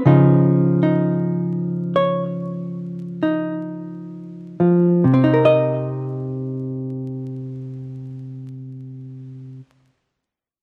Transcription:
0, 0, Header, 1, 2, 480
1, 0, Start_track
1, 0, Key_signature, -3, "minor"
1, 0, Tempo, 1107011
1, 21, Time_signature, 4, 2, 24, 8
1, 502, Tempo, 1185771
1, 982, Tempo, 1287554
1, 1462, Tempo, 1408451
1, 3847, End_track
2, 0, Start_track
2, 0, Title_t, "Hollow-body jazz guitar"
2, 0, Program_c, 0, 26
2, 0, Note_on_c, 0, 71, 86
2, 24, Note_on_c, 0, 49, 71
2, 28, Note_on_c, 0, 53, 44
2, 30, Note_on_c, 0, 63, 48
2, 352, Note_off_c, 0, 63, 0
2, 359, Note_on_c, 0, 63, 44
2, 826, Note_on_c, 0, 73, 66
2, 1306, Note_off_c, 0, 71, 0
2, 1307, Note_off_c, 0, 63, 0
2, 1311, Note_on_c, 0, 63, 41
2, 1787, Note_off_c, 0, 49, 0
2, 1788, Note_off_c, 0, 53, 0
2, 1792, Note_on_c, 0, 53, 48
2, 1923, Note_off_c, 0, 63, 0
2, 1939, Note_off_c, 0, 73, 0
2, 1942, Note_off_c, 0, 53, 0
2, 1943, Note_on_c, 0, 48, 54
2, 1975, Note_on_c, 0, 60, 55
2, 2010, Note_on_c, 0, 63, 49
2, 2043, Note_on_c, 0, 70, 50
2, 2082, Note_on_c, 0, 75, 75
2, 3496, Note_off_c, 0, 48, 0
2, 3528, Note_off_c, 0, 60, 0
2, 3562, Note_off_c, 0, 63, 0
2, 3596, Note_off_c, 0, 70, 0
2, 3621, Note_off_c, 0, 75, 0
2, 3847, End_track
0, 0, End_of_file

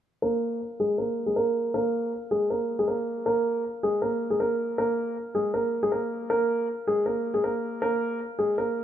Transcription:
0, 0, Header, 1, 2, 480
1, 0, Start_track
1, 0, Tempo, 379747
1, 282, Time_signature, 4, 2, 24, 8
1, 11166, End_track
2, 0, Start_track
2, 0, Title_t, "Grand piano"
2, 0, Program_c, 0, 0
2, 281, Note_on_c, 0, 70, 97
2, 291, Note_on_c, 0, 58, 77
2, 733, Note_off_c, 0, 70, 0
2, 738, Note_off_c, 0, 58, 0
2, 1009, Note_on_c, 0, 68, 76
2, 1019, Note_on_c, 0, 56, 68
2, 1199, Note_off_c, 0, 68, 0
2, 1205, Note_off_c, 0, 56, 0
2, 1241, Note_on_c, 0, 70, 76
2, 1251, Note_on_c, 0, 58, 65
2, 1580, Note_off_c, 0, 70, 0
2, 1585, Note_off_c, 0, 58, 0
2, 1597, Note_on_c, 0, 68, 68
2, 1607, Note_on_c, 0, 56, 53
2, 1695, Note_off_c, 0, 68, 0
2, 1701, Note_off_c, 0, 56, 0
2, 1721, Note_on_c, 0, 70, 89
2, 1732, Note_on_c, 0, 58, 61
2, 2173, Note_off_c, 0, 70, 0
2, 2178, Note_off_c, 0, 58, 0
2, 2201, Note_on_c, 0, 70, 98
2, 2211, Note_on_c, 0, 58, 77
2, 2653, Note_off_c, 0, 70, 0
2, 2658, Note_off_c, 0, 58, 0
2, 2920, Note_on_c, 0, 68, 80
2, 2930, Note_on_c, 0, 56, 60
2, 3114, Note_off_c, 0, 68, 0
2, 3120, Note_off_c, 0, 56, 0
2, 3164, Note_on_c, 0, 70, 78
2, 3175, Note_on_c, 0, 58, 60
2, 3502, Note_off_c, 0, 70, 0
2, 3507, Note_off_c, 0, 58, 0
2, 3526, Note_on_c, 0, 68, 78
2, 3536, Note_on_c, 0, 56, 62
2, 3620, Note_off_c, 0, 68, 0
2, 3627, Note_off_c, 0, 56, 0
2, 3636, Note_on_c, 0, 70, 88
2, 3646, Note_on_c, 0, 58, 73
2, 4090, Note_off_c, 0, 70, 0
2, 4095, Note_off_c, 0, 58, 0
2, 4120, Note_on_c, 0, 70, 95
2, 4130, Note_on_c, 0, 58, 79
2, 4572, Note_off_c, 0, 70, 0
2, 4577, Note_off_c, 0, 58, 0
2, 4844, Note_on_c, 0, 68, 84
2, 4854, Note_on_c, 0, 56, 60
2, 5036, Note_off_c, 0, 68, 0
2, 5042, Note_off_c, 0, 56, 0
2, 5080, Note_on_c, 0, 70, 83
2, 5090, Note_on_c, 0, 58, 62
2, 5419, Note_off_c, 0, 70, 0
2, 5425, Note_off_c, 0, 58, 0
2, 5439, Note_on_c, 0, 68, 67
2, 5449, Note_on_c, 0, 56, 51
2, 5536, Note_off_c, 0, 68, 0
2, 5542, Note_off_c, 0, 56, 0
2, 5561, Note_on_c, 0, 70, 88
2, 5571, Note_on_c, 0, 58, 63
2, 6013, Note_off_c, 0, 70, 0
2, 6018, Note_off_c, 0, 58, 0
2, 6044, Note_on_c, 0, 70, 95
2, 6055, Note_on_c, 0, 58, 76
2, 6494, Note_off_c, 0, 70, 0
2, 6500, Note_off_c, 0, 58, 0
2, 6759, Note_on_c, 0, 68, 73
2, 6769, Note_on_c, 0, 56, 60
2, 6953, Note_off_c, 0, 68, 0
2, 6959, Note_off_c, 0, 56, 0
2, 7000, Note_on_c, 0, 70, 78
2, 7010, Note_on_c, 0, 58, 55
2, 7339, Note_off_c, 0, 70, 0
2, 7345, Note_off_c, 0, 58, 0
2, 7367, Note_on_c, 0, 68, 79
2, 7377, Note_on_c, 0, 56, 64
2, 7461, Note_off_c, 0, 68, 0
2, 7467, Note_off_c, 0, 56, 0
2, 7480, Note_on_c, 0, 70, 88
2, 7491, Note_on_c, 0, 58, 71
2, 7932, Note_off_c, 0, 70, 0
2, 7938, Note_off_c, 0, 58, 0
2, 7961, Note_on_c, 0, 70, 96
2, 7971, Note_on_c, 0, 58, 80
2, 8413, Note_off_c, 0, 70, 0
2, 8418, Note_off_c, 0, 58, 0
2, 8689, Note_on_c, 0, 68, 80
2, 8699, Note_on_c, 0, 56, 68
2, 8879, Note_off_c, 0, 68, 0
2, 8885, Note_off_c, 0, 56, 0
2, 8921, Note_on_c, 0, 70, 76
2, 8931, Note_on_c, 0, 58, 63
2, 9260, Note_off_c, 0, 70, 0
2, 9265, Note_off_c, 0, 58, 0
2, 9277, Note_on_c, 0, 68, 67
2, 9287, Note_on_c, 0, 56, 50
2, 9375, Note_off_c, 0, 68, 0
2, 9381, Note_off_c, 0, 56, 0
2, 9402, Note_on_c, 0, 70, 88
2, 9413, Note_on_c, 0, 58, 64
2, 9853, Note_off_c, 0, 70, 0
2, 9859, Note_off_c, 0, 58, 0
2, 9882, Note_on_c, 0, 70, 101
2, 9892, Note_on_c, 0, 58, 77
2, 10333, Note_off_c, 0, 70, 0
2, 10339, Note_off_c, 0, 58, 0
2, 10600, Note_on_c, 0, 68, 79
2, 10610, Note_on_c, 0, 56, 60
2, 10793, Note_off_c, 0, 68, 0
2, 10799, Note_off_c, 0, 56, 0
2, 10845, Note_on_c, 0, 70, 83
2, 10855, Note_on_c, 0, 58, 59
2, 11166, Note_off_c, 0, 58, 0
2, 11166, Note_off_c, 0, 70, 0
2, 11166, End_track
0, 0, End_of_file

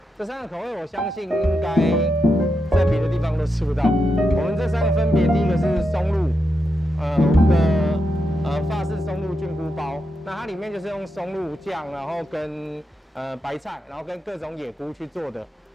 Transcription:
0, 0, Header, 1, 3, 480
1, 0, Start_track
1, 0, Key_signature, -3, "major"
1, 0, Tempo, 478088
1, 11, Time_signature, 3, 2, 24, 8
1, 4811, Tempo, 497100
1, 6251, Tempo, 538117
1, 7211, Tempo, 560224
1, 12360, End_track
2, 0, Start_track
2, 0, Title_t, "Upright piano"
2, 0, Program_c, 0, 0
2, 981, Note_on_c, 0, 79, 81
2, 1053, Note_off_c, 0, 79, 0
2, 1310, Note_on_c, 0, 75, 80
2, 1330, Note_on_c, 0, 67, 57
2, 1773, Note_on_c, 0, 53, 56
2, 1776, Note_on_c, 0, 55, 53
2, 1783, Note_on_c, 0, 58, 50
2, 1791, Note_on_c, 0, 62, 66
2, 1907, Note_off_c, 0, 67, 0
2, 1914, Note_off_c, 0, 53, 0
2, 1915, Note_off_c, 0, 55, 0
2, 1919, Note_off_c, 0, 58, 0
2, 1923, Note_off_c, 0, 62, 0
2, 1930, Note_on_c, 0, 74, 70
2, 1957, Note_off_c, 0, 75, 0
2, 2244, Note_on_c, 0, 53, 50
2, 2252, Note_on_c, 0, 58, 48
2, 2253, Note_on_c, 0, 55, 50
2, 2263, Note_on_c, 0, 62, 57
2, 2389, Note_off_c, 0, 53, 0
2, 2393, Note_off_c, 0, 58, 0
2, 2394, Note_off_c, 0, 55, 0
2, 2399, Note_off_c, 0, 62, 0
2, 2407, Note_on_c, 0, 72, 66
2, 2425, Note_off_c, 0, 74, 0
2, 2731, Note_on_c, 0, 73, 75
2, 2744, Note_off_c, 0, 72, 0
2, 2753, Note_on_c, 0, 68, 46
2, 3179, Note_off_c, 0, 73, 0
2, 3339, Note_off_c, 0, 68, 0
2, 3845, Note_on_c, 0, 50, 54
2, 3851, Note_on_c, 0, 54, 45
2, 3856, Note_on_c, 0, 56, 45
2, 3858, Note_on_c, 0, 78, 88
2, 3859, Note_on_c, 0, 61, 57
2, 4189, Note_off_c, 0, 78, 0
2, 4193, Note_on_c, 0, 75, 83
2, 4207, Note_on_c, 0, 67, 58
2, 4327, Note_off_c, 0, 50, 0
2, 4331, Note_off_c, 0, 54, 0
2, 4333, Note_off_c, 0, 56, 0
2, 4334, Note_off_c, 0, 61, 0
2, 4788, Note_off_c, 0, 67, 0
2, 4830, Note_on_c, 0, 74, 69
2, 4838, Note_off_c, 0, 75, 0
2, 5129, Note_on_c, 0, 50, 54
2, 5137, Note_on_c, 0, 53, 47
2, 5142, Note_on_c, 0, 55, 51
2, 5142, Note_on_c, 0, 58, 61
2, 5258, Note_off_c, 0, 74, 0
2, 5288, Note_on_c, 0, 77, 76
2, 5617, Note_off_c, 0, 77, 0
2, 5620, Note_on_c, 0, 75, 71
2, 5729, Note_off_c, 0, 50, 0
2, 5733, Note_off_c, 0, 53, 0
2, 5735, Note_off_c, 0, 55, 0
2, 5736, Note_off_c, 0, 58, 0
2, 6066, Note_off_c, 0, 75, 0
2, 7041, Note_on_c, 0, 39, 59
2, 7047, Note_on_c, 0, 50, 53
2, 7049, Note_on_c, 0, 53, 53
2, 7051, Note_on_c, 0, 55, 52
2, 7055, Note_on_c, 0, 58, 60
2, 7086, Note_off_c, 0, 39, 0
2, 7099, Note_on_c, 0, 39, 58
2, 7161, Note_off_c, 0, 50, 0
2, 7174, Note_on_c, 0, 50, 54
2, 7221, Note_on_c, 0, 79, 70
2, 7236, Note_off_c, 0, 53, 0
2, 7249, Note_on_c, 0, 53, 57
2, 7305, Note_off_c, 0, 55, 0
2, 7318, Note_on_c, 0, 55, 66
2, 7663, Note_off_c, 0, 58, 0
2, 11312, Note_off_c, 0, 39, 0
2, 11347, Note_off_c, 0, 79, 0
2, 11358, Note_off_c, 0, 50, 0
2, 11395, Note_off_c, 0, 53, 0
2, 11429, Note_off_c, 0, 55, 0
2, 12360, End_track
3, 0, Start_track
3, 0, Title_t, "Upright bass"
3, 0, Program_c, 1, 32
3, 1441, Note_on_c, 1, 39, 74
3, 2691, Note_off_c, 1, 39, 0
3, 2737, Note_on_c, 1, 41, 57
3, 2878, Note_off_c, 1, 41, 0
3, 2884, Note_on_c, 1, 34, 77
3, 4287, Note_off_c, 1, 34, 0
3, 4321, Note_on_c, 1, 39, 75
3, 5717, Note_off_c, 1, 39, 0
3, 5749, Note_on_c, 1, 39, 74
3, 7171, Note_off_c, 1, 39, 0
3, 7192, Note_on_c, 1, 39, 78
3, 11332, Note_off_c, 1, 39, 0
3, 12360, End_track
0, 0, End_of_file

